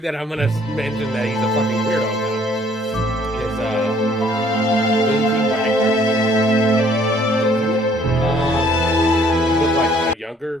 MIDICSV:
0, 0, Header, 1, 8, 480
1, 0, Start_track
1, 0, Key_signature, 0, "minor"
1, 0, Tempo, 638298
1, 301, Time_signature, 4, 2, 24, 8
1, 7619, End_track
2, 0, Start_track
2, 0, Title_t, "Celesta"
2, 0, Program_c, 0, 8
2, 455, Control_c, 0, 64, 127
2, 1019, Note_on_c, 0, 81, 33
2, 2190, Note_off_c, 0, 81, 0
2, 2211, Note_on_c, 0, 86, 30
2, 2233, Control_c, 0, 64, 0
2, 2370, Control_c, 0, 64, 127
2, 3167, Note_on_c, 0, 83, 26
2, 3626, Note_off_c, 0, 86, 0
2, 4584, Note_off_c, 0, 83, 0
2, 5359, Note_on_c, 0, 88, 29
2, 6077, Control_c, 0, 64, 0
2, 6194, Control_c, 0, 64, 127
2, 6760, Note_off_c, 0, 88, 0
2, 7619, End_track
3, 0, Start_track
3, 0, Title_t, "Violin section"
3, 0, Program_c, 1, 48
3, 297, Note_on_c, 1, 81, 21
3, 300, Note_on_c, 1, 83, 19
3, 1180, Note_off_c, 1, 83, 0
3, 1180, Note_on_c, 1, 84, 19
3, 1261, Note_off_c, 1, 84, 0
3, 1261, Note_on_c, 1, 84, 34
3, 1949, Note_off_c, 1, 81, 0
3, 1951, Note_off_c, 1, 84, 0
3, 7619, End_track
4, 0, Start_track
4, 0, Title_t, "Violin section"
4, 0, Program_c, 2, 48
4, 306, Note_on_c, 2, 72, 29
4, 2043, Note_off_c, 2, 72, 0
4, 2694, Note_on_c, 2, 72, 39
4, 3147, Note_off_c, 2, 72, 0
4, 3187, Note_on_c, 2, 77, 49
4, 4143, Note_on_c, 2, 76, 44
4, 4144, Note_off_c, 2, 77, 0
4, 5102, Note_off_c, 2, 76, 0
4, 5105, Note_on_c, 2, 74, 50
4, 5583, Note_off_c, 2, 74, 0
4, 5587, Note_on_c, 2, 72, 43
4, 6064, Note_off_c, 2, 72, 0
4, 6304, Note_on_c, 2, 81, 55
4, 6992, Note_off_c, 2, 81, 0
4, 7022, Note_on_c, 2, 80, 51
4, 7619, Note_off_c, 2, 80, 0
4, 7619, End_track
5, 0, Start_track
5, 0, Title_t, "Ambient pad"
5, 0, Program_c, 3, 92
5, 303, Note_on_c, 3, 72, 37
5, 303, Note_on_c, 3, 76, 38
5, 306, Note_on_c, 3, 69, 38
5, 2192, Note_off_c, 3, 72, 0
5, 2192, Note_off_c, 3, 76, 0
5, 2193, Note_off_c, 3, 69, 0
5, 2216, Note_on_c, 3, 69, 44
5, 2220, Note_on_c, 3, 72, 43
5, 6028, Note_off_c, 3, 69, 0
5, 6030, Note_off_c, 3, 72, 0
5, 6063, Note_on_c, 3, 71, 45
5, 6063, Note_on_c, 3, 76, 48
5, 6065, Note_on_c, 3, 64, 46
5, 7619, Note_off_c, 3, 64, 0
5, 7619, Note_off_c, 3, 71, 0
5, 7619, Note_off_c, 3, 76, 0
5, 7619, End_track
6, 0, Start_track
6, 0, Title_t, "Violin section"
6, 0, Program_c, 4, 48
6, 2218, Note_on_c, 4, 60, 30
6, 2222, Note_on_c, 4, 69, 29
6, 6029, Note_off_c, 4, 60, 0
6, 6031, Note_off_c, 4, 69, 0
6, 6060, Note_on_c, 4, 64, 38
6, 6062, Note_on_c, 4, 68, 38
6, 7619, Note_off_c, 4, 64, 0
6, 7619, Note_off_c, 4, 68, 0
6, 7619, End_track
7, 0, Start_track
7, 0, Title_t, "Cello section"
7, 0, Program_c, 5, 48
7, 300, Note_on_c, 5, 45, 23
7, 2040, Note_off_c, 5, 45, 0
7, 2225, Note_on_c, 5, 45, 35
7, 6033, Note_off_c, 5, 45, 0
7, 6060, Note_on_c, 5, 40, 41
7, 7619, Note_off_c, 5, 40, 0
7, 7619, End_track
8, 0, Start_track
8, 0, Title_t, "Double bass section"
8, 0, Program_c, 6, 48
8, 300, Note_on_c, 6, 33, 25
8, 750, Note_off_c, 6, 33, 0
8, 2218, Note_on_c, 6, 33, 31
8, 2669, Note_off_c, 6, 33, 0
8, 6064, Note_on_c, 6, 28, 38
8, 6512, Note_off_c, 6, 28, 0
8, 7619, End_track
0, 0, End_of_file